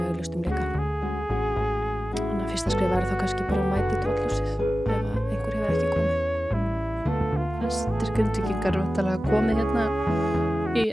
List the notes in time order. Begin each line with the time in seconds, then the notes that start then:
Already playing: E2 E3 C#4 G#4 B4
0.46 D2 D3 G#3 C#4 F#4
0.51 F#4
0.74 D2 G#4
1.01 G#3 C#4 F#4
1.29 A1 G#3 C#4 F#4
1.56 A1 A2
2.12 G#3 C#4 E4 F#4
2.66 G1 G3 B3 F#4 A4
2.94 G1 F#4
3.49 D2 B3 F#4 G4 A4
3.76 F#1 D3 F#4
4.04 D4 F4 G#4 B4
4.31 G#1
4.58 C#4 G#4 B4
4.86 A1 A3 A4
5.13 A1 C#5
5.68 E2 C#4 G#4 B4
5.96 E2 E3
6.50 A1 G3 C#4 E4
7.05 D2 D3 A3 B3 F4 A4
7.32 D2
7.36 F4
7.60 A3 B3 F4
7.87 A1 G#4
8.15 A1 A2
8.19 A4
8.42 G#3 D4 F#4
8.46 G#4
8.69 E2 B3
9.24 C#2 C#3 G#3 B3 C#4 E4 F#4
9.52 C#2 G#4
10.07 E2 G#3 B3 E4
10.34 E2 C#3
10.66 F#4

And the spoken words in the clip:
við auðlustum líka. Þannig að fyrsta skrif verður þá kannski bara að mæti í tóllúsið ef einhver hefur ekki komið. Já, flestir grundvikingar er komið hérna í